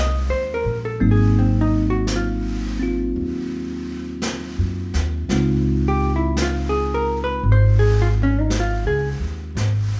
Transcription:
0.00 0.26 C2 medium
0.00 1.00 G#3 soft
0.00 0.99 C4 soft
0.00 1.00 D#4 soft
0.00 1.02 G4 soft
0.00 0.30 D#5 medium
0.29 0.63 D#2 soft
0.29 0.65 C5 medium
0.54 0.77 A#4 medium
0.64 0.98 A#1 medium
0.85 1.02 A4 medium
1.00 3.12 G#1 medium
1.00 5.30 F#3 soft
1.00 5.29 A#3 soft
1.00 2.78 C4 soft
1.00 5.30 D#4 soft
1.00 brush sweep soft
1.11 1.41 G#4 medium
1.39 1.73 C4 soft
1.61 1.84 D#4 medium
1.90 2.08 F#4 medium
2.07 brush sweep soft
2.07 snare soft
2.07 hi-hat pedal soft
2.16 3.16 F4 medium
2.80 5.30 C4 soft
2.80 5.30 F4 soft
3.14 4.55 D#2 medium
3.14 brush sweep soft
4.22 brush sweep soft
4.22 snare soft
4.22 hi-hat pedal soft
4.58 4.92 F#2 medium
4.94 5.28 D#2 medium
4.94 snare soft
5.29 7.39 C#2 medium
5.29 9.58 G#3 soft
5.29 9.59 C4 soft
5.29 9.58 D#4 soft
5.29 9.59 F4 soft
5.29 brush sweep soft
5.29 snare soft
5.88 6.12 G4 medium
6.16 6.35 E4 medium
6.37 brush sweep soft
6.37 snare soft
6.37 hi-hat pedal medium
6.42 6.74 F4 medium
6.69 7.05 G#4 medium
6.94 7.18 A#4 medium
7.24 7.42 B4 medium
7.43 8.82 G#1 medium
7.43 brush sweep soft
7.52 7.83 C5 medium
7.79 8.14 G#4 medium
8.02 8.08 F4 medium
8.23 8.41 C#4 medium
8.41 8.51 D#4 medium
8.50 brush sweep soft
8.50 snare soft
8.50 hi-hat pedal soft
8.60 8.87 F4 medium
8.85 9.19 C#2 soft
8.85 9.08 G#4 medium
9.20 9.54 D#2 medium
9.55 10.00 G#1 medium
9.55 brush sweep soft
9.55 snare soft

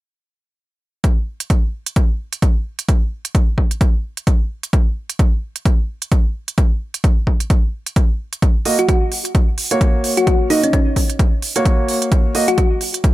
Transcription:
1.04 kick loud
1.04 closed hi-hat soft
1.40 closed hi-hat medium
1.50 kick loud
1.50 closed hi-hat soft
1.86 closed hi-hat medium
1.96 kick loud
1.96 closed hi-hat soft
2.33 closed hi-hat medium
2.42 kick loud
2.42 closed hi-hat soft
2.79 closed hi-hat medium
2.88 kick loud
2.88 closed hi-hat soft
3.25 closed hi-hat medium
3.35 kick loud
3.35 closed hi-hat soft
3.58 kick medium
3.71 closed hi-hat medium
3.81 kick loud
3.81 closed hi-hat soft
4.17 closed hi-hat medium
4.27 kick loud
4.27 closed hi-hat soft
4.63 closed hi-hat medium
4.73 kick loud
4.73 closed hi-hat soft
5.10 closed hi-hat medium
5.19 kick loud
5.19 closed hi-hat soft
5.56 closed hi-hat medium
5.65 kick loud
5.65 closed hi-hat soft
6.02 closed hi-hat medium
6.12 kick loud
6.12 closed hi-hat soft
6.48 closed hi-hat medium
6.58 kick loud
6.58 closed hi-hat soft
6.94 closed hi-hat medium
7.04 kick loud
7.04 closed hi-hat soft
7.27 kick medium
7.40 closed hi-hat medium
7.50 kick loud
7.50 closed hi-hat soft
7.86 closed hi-hat medium
7.96 kick loud
7.96 closed hi-hat soft
8.33 closed hi-hat medium
8.42 kick loud
8.42 closed hi-hat soft
8.65 8.76 A#3 medium
8.65 8.76 F#4 medium
8.65 8.76 D#5 medium
8.65 open hi-hat loud
8.79 8.85 F#4 medium
8.79 closed hi-hat medium
8.89 8.97 F#4 medium
8.89 kick loud
8.89 closed hi-hat soft
9.12 open hi-hat medium
9.25 closed hi-hat medium
9.35 kick loud
9.35 closed hi-hat soft
9.58 open hi-hat medium
9.71 10.48 A#3 medium
9.71 10.48 F#4 medium
9.71 10.48 C#5 medium
9.71 closed hi-hat medium
9.81 kick loud
9.81 closed hi-hat soft
10.04 open hi-hat medium
10.17 10.24 F#4 medium
10.17 closed hi-hat medium
10.27 10.36 F#4 medium
10.27 kick loud
10.27 closed hi-hat soft
10.50 10.60 A#3 medium
10.50 10.61 D#4 medium
10.50 10.60 F#4 medium
10.50 10.60 D#5 medium
10.50 open hi-hat loud
10.63 10.70 C#4 medium
10.63 closed hi-hat medium
10.73 10.82 C#4 medium
10.73 kick loud
10.73 closed hi-hat soft
10.96 kick medium
10.96 open hi-hat medium
11.10 closed hi-hat medium
11.19 kick loud
11.19 closed hi-hat soft
11.42 open hi-hat medium
11.56 12.32 A#3 medium
11.56 12.32 F#4 medium
11.56 12.32 C#5 medium
11.56 closed hi-hat medium
11.65 kick loud
11.65 closed hi-hat soft
11.88 open hi-hat medium
12.02 closed hi-hat medium
12.12 kick loud
12.12 closed hi-hat medium
12.35 12.45 A#3 medium
12.35 12.45 F#4 medium
12.35 12.45 D#5 medium
12.35 open hi-hat medium
12.48 12.54 F#4 medium
12.48 closed hi-hat medium
12.58 12.66 F#4 medium
12.58 kick loud
12.58 closed hi-hat soft
12.81 open hi-hat medium
12.94 closed hi-hat medium
13.04 kick loud
13.04 closed hi-hat soft

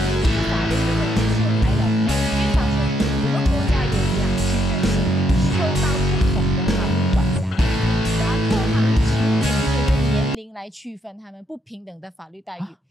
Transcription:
0.00 0.22 F#1 loud
0.00 0.24 F#2 medium
0.00 0.24 F#3 loud
0.00 snare soft
0.22 0.41 A1 medium
0.22 2.06 A2 medium
0.22 2.07 E3 medium
0.22 2.08 A3 medium
0.22 kick loud
0.22 crash medium
0.47 0.63 A1 medium
0.69 1.02 A1 medium
0.69 open hi-hat soft
1.16 1.32 A1 medium
1.16 snare medium
1.16 open hi-hat soft
1.39 1.55 A2 medium
1.62 1.78 C#2 medium
1.62 kick medium
1.62 open hi-hat soft
1.86 2.02 A2 medium
2.07 2.25 C#2 medium
2.07 3.67 C#3 medium
2.07 3.68 G#3 medium
2.07 5.60 C#4 medium
2.07 open hi-hat soft
2.32 2.48 C#2 medium
2.54 2.86 C#2 medium
2.54 kick medium
2.54 open hi-hat soft
3.00 3.17 C#2 medium
3.00 snare medium
3.00 open hi-hat soft
3.23 3.39 C#3 medium
3.46 3.62 F#2 medium
3.46 kick medium
3.46 open hi-hat soft
3.67 3.85 F#1 medium
3.67 5.49 F#2 medium
3.67 5.52 C#3 medium
3.67 5.52 F#3 loud
3.67 kick medium
3.91 4.08 F#1 medium
3.91 open hi-hat soft
4.16 4.32 F#1 medium
4.37 4.71 F#1 medium
4.37 open hi-hat soft
4.83 5.00 F#1 medium
4.83 snare loud
4.83 open hi-hat soft
5.07 5.23 F#2 medium
5.29 5.46 B1 medium
5.29 kick medium
5.29 open hi-hat soft
5.50 7.34 F#2 medium
5.50 5.69 F#2 medium
5.50 7.35 C#3 medium
5.50 7.36 F#3 loud
5.75 5.91 F#1 medium
5.75 open hi-hat medium
5.99 6.15 F#1 medium
6.21 6.53 F#1 medium
6.21 kick medium
6.21 open hi-hat soft
6.67 6.83 F#1 medium
6.67 snare medium
6.67 open hi-hat soft
6.90 7.06 F#2 medium
7.13 7.29 B1 medium
7.13 kick medium
7.13 open hi-hat soft
7.35 7.51 F#2 medium
7.58 7.75 A1 medium
7.58 9.41 A2 medium
7.58 9.42 E3 medium
7.58 9.43 A3 medium
7.58 kick loud
7.58 open hi-hat soft
7.83 7.99 A1 medium
8.05 8.37 A1 medium
8.05 open hi-hat soft
8.50 8.67 A1 medium
8.50 snare medium
8.50 open hi-hat soft
8.74 8.90 A2 medium
8.97 9.13 C#2 medium
8.97 kick medium
8.97 open hi-hat medium
9.21 9.36 A2 medium
9.42 9.59 C#2 medium
9.42 10.35 C#3 medium
9.42 10.35 G#3 medium
9.42 10.35 C#4 medium
9.42 open hi-hat medium
9.66 9.82 C#2 medium
9.88 10.20 C#2 medium
9.88 kick medium
9.88 open hi-hat soft

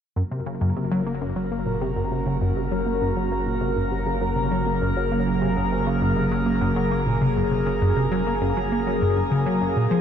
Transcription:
0.16 9.73 F#1 medium
0.16 0.23 F#2 medium
0.16 9.72 C#3 medium
0.16 9.72 F#3 medium
0.16 9.72 A#3 medium
0.16 4.92 F#4 medium
0.16 9.72 A#4 medium
0.31 0.42 C3 medium
0.46 0.57 C#3 medium
0.61 0.72 F#2 loud
0.76 0.87 C3 medium
0.92 1.02 F#3 loud
1.07 1.13 A#3 medium
1.21 1.32 F#2 medium
1.36 1.50 F#3 medium
1.52 1.62 A#3 medium
1.66 1.77 A#2 medium
1.81 1.92 C3 loud
1.96 2.03 F#2 loud
2.12 2.22 C3 medium
2.26 2.37 C#3 loud
2.41 2.52 F#2 loud
2.57 2.67 C3 medium
2.72 2.82 F#3 loud
2.87 2.93 A#3 medium
3.02 3.12 F#2 medium
3.17 3.31 F#3 medium
3.32 3.42 A#3 medium
3.46 3.57 A#2 medium
3.61 3.72 C3 medium
3.77 3.83 F#2 medium
3.92 4.02 C3 medium
4.06 4.17 C#3 loud
4.21 4.32 F#2 loud
4.36 4.47 C3 medium
4.51 4.62 F#3 loud
4.67 4.73 A#3 medium
4.82 4.92 F#2 medium
4.96 5.11 F#3 medium
4.96 10.01 G#4 medium
5.12 5.22 A#3 medium
5.27 5.37 A#2 medium
5.42 5.52 C3 loud
5.57 5.63 F#2 medium
5.72 5.82 C3 medium
5.87 5.97 C#3 loud
6.02 6.12 F#2 medium
6.17 6.27 C3 medium
6.32 6.42 F#3 loud
6.46 6.53 A#3 medium
6.61 6.72 F#2 loud
6.76 6.90 F#3 medium
6.91 7.02 A#3 medium
7.07 7.17 A#2 medium
7.22 7.32 C3 medium
7.37 7.43 F#2 medium
7.51 7.62 C3 medium
7.66 7.77 C#3 medium
7.82 7.92 F#2 medium
7.97 8.07 C3 medium
8.12 8.22 F#3 loud
8.27 8.33 A#3 medium
8.42 8.52 F#2 loud
8.57 8.71 F#3 medium
8.72 8.82 A#3 medium
8.87 9.01 F#3 medium
9.02 9.15 F#2 medium
9.17 9.23 F#2 medium
9.31 9.46 C#3 loud
9.46 9.60 F#3 medium
9.62 9.76 F#2 medium
9.76 10.01 F1 medium
9.76 9.87 A#2 medium
9.76 10.01 C3 medium
9.76 10.01 F3 medium
9.76 10.01 G#3 medium
9.76 10.01 F4 medium
9.91 10.01 F3 medium

